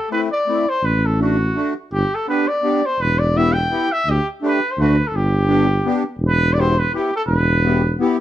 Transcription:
0.00 0.11 A4 medium
0.11 0.29 A3 medium
0.11 0.29 C4 medium
0.11 0.30 E4 medium
0.11 0.21 B4 medium
0.31 0.71 D5 medium
0.47 0.65 A3 medium
0.47 0.66 C4 soft
0.47 0.66 E4 medium
0.69 0.87 C5 medium
0.83 1.53 A1 medium
0.83 1.07 B4 medium
1.06 1.21 A4 medium
1.18 1.36 A3 medium
1.18 1.37 D4 soft
1.18 1.38 F#4 medium
1.23 1.73 F#4 medium
1.55 1.73 A3 soft
1.55 1.73 D4 soft
1.55 1.74 F#4 medium
1.92 2.04 G1 medium
1.92 2.16 G4 medium
2.15 2.28 A4 medium
2.27 2.45 B3 soft
2.27 2.46 D4 soft
2.27 2.46 G4 medium
2.27 2.49 B4 medium
2.48 2.87 D5 medium
2.63 2.81 B3 medium
2.63 2.81 D4 medium
2.63 2.82 G4 medium
2.86 3.02 C5 medium
3.00 3.69 E1 medium
3.00 3.20 B4 medium
3.19 3.39 D5 medium
3.35 3.53 B3 medium
3.35 3.54 E4 medium
3.35 3.54 G4 medium
3.35 3.54 E5 medium
3.53 3.94 G5 medium
3.70 3.88 B3 soft
3.70 3.89 E4 medium
3.70 3.89 G4 medium
3.92 4.12 E5 medium
4.06 4.19 D2 medium
4.10 4.28 G4 medium
4.42 4.59 A3 medium
4.42 4.59 D4 medium
4.42 4.60 G4 medium
4.47 4.73 B4 medium
4.71 4.82 C5 medium
4.78 5.01 D2 medium
4.78 4.96 A3 medium
4.78 4.96 D4 soft
4.78 4.96 F#4 medium
4.78 5.09 B4 medium
5.07 5.17 A4 medium
5.12 5.83 G1 medium
5.16 6.06 G4 medium
5.48 5.66 B3 medium
5.48 5.66 D4 medium
5.48 5.67 G4 medium
5.85 6.03 B3 medium
5.85 6.03 D4 medium
5.85 6.04 G4 medium
6.19 6.89 E1 medium
6.27 6.55 B4 loud
6.53 6.75 B3 medium
6.53 6.75 E4 medium
6.53 6.62 D5 medium
6.58 6.75 G4 medium
6.58 6.81 C5 medium
6.79 6.94 B4 medium
6.92 7.10 B3 medium
6.92 7.11 E4 medium
6.92 7.11 G4 medium
6.92 7.12 G4 medium
7.16 7.22 A4 medium
7.27 7.96 E1 medium
7.27 7.95 B4 medium
7.64 7.81 B3 medium
7.64 7.82 E4 medium
7.64 7.82 G4 medium
7.99 8.16 B3 medium
7.99 8.17 E4 medium
7.99 8.18 G4 medium

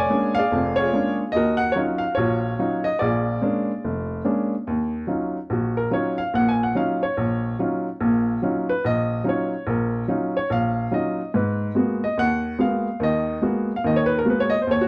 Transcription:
0.00 0.74 C#5 medium
0.00 0.37 D5 medium
0.00 0.37 G#5 loud
0.10 0.38 G#3 medium
0.10 0.38 A#3 soft
0.10 0.38 C#4 soft
0.10 0.38 D4 medium
0.35 1.17 D5 medium
0.35 0.78 F5 loud
0.39 0.79 G#4 medium
0.52 0.87 F1 medium
0.52 0.87 F2 medium
0.76 1.15 C#5 medium
0.80 1.32 F4 medium
0.80 1.32 G#4 medium
0.93 1.21 G#3 soft
0.93 1.21 A#3 soft
0.93 1.21 C#4 soft
0.93 1.22 D4 medium
1.32 1.70 D#2 medium
1.32 1.61 D#5 medium
1.36 2.14 F#4 medium
1.36 2.15 A#4 medium
1.57 1.73 F#5 medium
1.72 2.04 F#3 soft
1.72 1.78 C#5 medium
1.76 2.04 C#4 soft
1.76 2.04 D#4 medium
1.76 2.04 F4 medium
1.98 2.16 F5 medium
2.15 2.53 A#1 medium
2.15 2.87 C#5 medium
2.19 2.58 F4 medium
2.19 2.98 F#4 medium
2.59 2.87 F#3 medium
2.59 2.87 C#4 soft
2.59 2.88 D#4 soft
2.59 2.88 F4 medium
2.84 3.00 D#5 medium
2.99 3.37 A#1 medium
2.99 4.22 F4 medium
2.99 4.22 G#4 medium
2.99 4.21 D5 medium
3.42 3.70 G#3 medium
3.42 3.71 A#3 soft
3.42 3.71 C#4 soft
3.42 3.71 D4 medium
3.85 4.20 F1 medium
4.25 4.53 G#3 soft
4.25 4.54 A#3 soft
4.25 4.54 C#4 soft
4.25 4.54 D4 medium
4.67 5.03 D#2 medium
5.07 5.36 F#3 medium
5.07 5.37 C#4 soft
5.07 5.37 D#4 soft
5.07 5.37 F4 medium
5.50 5.86 A#1 medium
5.50 5.77 F#4 medium
5.77 5.91 A#4 medium
5.91 6.20 F#3 medium
5.91 6.20 C#4 soft
5.91 6.20 D#4 soft
5.91 6.20 F4 medium
5.91 6.19 C#5 medium
6.18 6.33 F5 medium
6.34 6.70 A#1 medium
6.34 6.70 A#2 medium
6.34 6.48 F#5 medium
6.49 6.61 G#5 medium
6.63 6.76 F#5 medium
6.75 7.03 F#3 medium
6.75 7.04 C#4 soft
6.75 7.03 D#4 soft
6.75 7.04 F4 medium
6.75 7.02 F5 medium
7.03 7.55 C#5 medium
7.17 7.53 A#1 medium
7.59 7.87 F#3 medium
7.59 7.87 C#4 soft
7.59 7.87 D#4 soft
7.59 7.87 F4 medium
8.00 8.36 A#1 medium
8.00 8.36 A#2 medium
8.42 8.70 F#3 medium
8.42 8.71 C#4 medium
8.42 8.70 D#4 soft
8.42 8.71 F4 medium
8.69 8.83 B4 medium
8.85 9.20 A#1 medium
8.85 9.23 D#5 medium
9.24 9.53 F#3 medium
9.24 9.53 C#4 soft
9.24 9.53 D#4 soft
9.24 9.53 F4 medium
9.29 9.66 C#5 medium
9.67 10.03 A#1 medium
9.67 10.07 A#4 medium
10.08 10.36 F#3 soft
10.08 10.37 C#4 medium
10.08 10.37 D#4 soft
10.08 10.37 F4 medium
10.37 10.50 C#5 medium
10.50 10.86 A#1 medium
10.50 10.90 F5 medium
10.91 11.20 F#3 medium
10.91 11.20 C#4 soft
10.91 11.20 D#4 soft
10.91 11.20 F4 medium
10.91 11.32 D#5 medium
11.34 11.70 G#2 medium
11.34 11.73 B4 medium
11.75 12.03 G#3 medium
11.75 12.04 A#3 soft
11.75 12.04 B3 soft
11.75 12.04 F#4 medium
12.04 12.17 D#5 medium
12.17 12.53 D#2 medium
12.17 12.57 F#5 medium
12.59 12.87 G#3 medium
12.59 12.87 A#3 soft
12.59 12.87 B3 soft
12.59 12.87 F#4 medium
12.59 12.98 F5 medium
13.00 13.36 D#2 medium
13.00 13.36 D#3 medium
13.00 13.41 D#5 medium
13.42 13.70 G#3 medium
13.42 13.71 A#3 medium
13.42 13.71 B3 medium
13.42 13.71 F#4 medium
13.76 13.83 F5 medium
13.84 14.20 D#2 medium
13.84 14.20 D#3 medium
13.84 13.98 D#5 medium
13.96 14.10 C#5 medium
14.06 14.15 B4 medium
14.18 14.25 A#4 medium
14.25 14.54 G#3 soft
14.25 14.54 A#3 soft
14.25 14.54 B3 soft
14.25 14.54 F#4 medium
14.30 14.41 B4 medium
14.40 14.53 C#5 medium
14.50 14.58 D#5 medium
14.62 14.68 C5 medium
14.67 14.88 D#2 medium
14.71 14.82 C#5 medium
14.81 14.88 F#4 medium

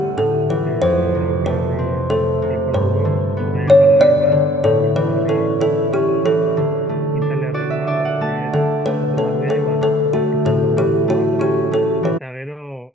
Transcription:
0.00 0.23 D3 soft
0.00 1.46 A3 soft
0.00 0.16 G4 medium
0.00 0.88 F#5 soft
0.17 0.88 A2 soft
0.17 0.51 A4 medium
0.50 0.88 E3 soft
0.50 0.84 B4 medium
0.82 2.80 F2 medium
0.82 1.49 C5 medium
1.15 2.41 C3 soft
1.46 2.10 A3 soft
1.46 2.06 B4 medium
1.79 3.43 C4 soft
2.10 5.43 A3 soft
2.10 2.76 A4 medium
2.42 2.80 C3 soft
2.73 4.70 G2 medium
2.73 3.72 B4 medium
3.05 4.30 D3 soft
3.37 3.98 B3 soft
3.67 5.34 D4 medium
3.67 3.99 C#5 medium
3.99 7.09 B3 soft
3.99 4.45 D5 medium
4.32 4.70 D3 soft
4.63 6.62 A2 medium
4.63 4.97 A4 medium
4.96 6.24 E3 soft
4.96 5.26 B4 medium
5.28 5.92 C#4 soft
5.28 5.60 A4 medium
5.60 8.21 E4 soft
5.60 5.94 A4 medium
5.93 6.63 C#4 soft
5.93 6.26 G4 medium
6.25 6.62 E3 soft
6.25 7.83 A4 medium
6.57 8.52 D3 medium
6.89 8.20 A3 soft
7.22 7.87 D4 soft
7.54 9.98 F#4 soft
7.54 7.87 D5 medium
7.70 9.43 E5 medium
7.87 10.67 D4 soft
7.87 9.72 D5 medium
8.05 9.66 F#5 medium
8.21 8.85 A3 soft
8.21 9.66 A5 medium
8.53 9.16 D3 medium
8.53 8.86 A4 medium
8.85 9.48 A3 soft
8.85 9.15 B4 medium
9.17 9.80 D3 soft
9.17 9.49 A4 medium
9.48 10.13 A3 soft
9.48 9.82 A4 medium
9.81 10.50 D3 soft
9.81 10.15 A4 medium
10.13 11.07 A3 soft
10.13 10.46 F#4 medium
10.45 12.19 A2 medium
10.45 10.78 A4 medium
10.77 12.02 E3 soft
10.77 11.10 G4 medium
11.08 11.71 A3 soft
11.08 11.39 F#4 medium
11.39 12.19 C#4 medium
11.39 11.73 G4 medium
11.71 12.19 A3 soft
11.71 12.06 A4 medium
12.03 12.19 E3 soft
12.03 12.19 B4 medium

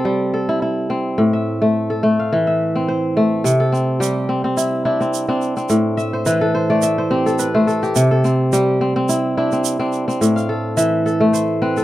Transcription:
0.00 1.23 C3 medium
0.00 0.64 A3 medium
0.00 0.89 C4 medium
0.00 0.31 F4 medium
0.00 0.33 A4 medium
0.05 1.23 G3 medium
0.34 1.65 A4 medium
0.49 0.62 E4 medium
0.62 2.19 E4 medium
0.90 2.70 C4 medium
1.18 3.49 A2 medium
1.33 2.25 E5 medium
1.62 2.03 A3 medium
1.90 3.22 A4 medium
2.03 3.16 A3 medium
2.19 3.19 F5 medium
2.33 3.49 E3 medium
2.47 3.50 E5 medium
2.76 3.72 C4 medium
2.88 4.07 C5 medium
3.17 5.16 A3 medium
3.44 5.75 C3 medium
3.44 shaker medium
3.60 4.92 A4 medium
3.72 4.29 C4 medium
3.72 shaker soft
4.00 5.75 G3 medium
4.00 5.42 G4 medium
4.00 shaker medium
4.29 4.44 C4 medium
4.44 5.00 C4 medium
4.57 4.85 E4 medium
4.57 shaker medium
4.85 5.28 D4 medium
4.85 6.42 E4 medium
5.01 5.28 C4 medium
5.01 shaker soft
5.14 shaker medium
5.29 5.56 C4 medium
5.29 6.97 D4 medium
5.42 shaker soft
5.57 6.32 C4 medium
5.57 shaker soft
5.69 8.01 A2 medium
5.69 shaker medium
5.97 6.82 E5 medium
5.97 shaker soft
6.13 6.54 C5 medium
6.26 8.01 E3 medium
6.26 6.61 B4 medium
6.26 shaker medium
6.41 7.26 A4 medium
6.55 6.98 C5 medium
6.70 7.54 A3 medium
6.70 7.81 D5 medium
6.82 7.86 E5 medium
6.82 shaker medium
6.98 7.45 C5 medium
7.11 7.45 C4 medium
7.11 7.82 G4 medium
7.26 7.67 A4 medium
7.26 shaker soft
7.39 8.02 B4 medium
7.39 shaker medium
7.54 9.54 A3 medium
7.54 8.73 C5 medium
7.67 8.11 A4 medium
7.67 shaker soft
7.83 8.52 G4 medium
7.83 shaker soft
7.96 10.26 C3 medium
7.96 shaker medium
8.11 9.43 A4 medium
8.24 8.81 C4 medium
8.24 shaker soft
8.53 10.26 G3 medium
8.53 9.94 G4 medium
8.53 shaker medium
8.81 8.96 C4 medium
8.96 9.52 C4 medium
9.09 9.37 E4 medium
9.09 shaker medium
9.37 9.79 D4 medium
9.37 10.42 E4 medium
9.52 9.79 C4 medium
9.52 shaker soft
9.65 shaker medium
9.79 10.07 C4 medium
9.79 11.48 D4 medium
9.93 shaker soft
10.08 11.61 C4 medium
10.08 shaker soft
10.21 11.84 A2 medium
10.21 shaker medium
10.36 10.83 F5 medium
10.36 shaker soft
10.49 11.05 A4 medium
10.77 11.84 E3 medium
10.77 11.81 E5 medium
10.77 shaker medium
11.06 11.77 A4 medium
11.06 shaker soft
11.21 11.84 A3 medium
11.33 11.84 C5 medium
11.33 shaker medium
11.62 11.84 C4 medium
11.62 11.84 B4 medium
11.77 11.84 A4 medium
11.77 shaker soft

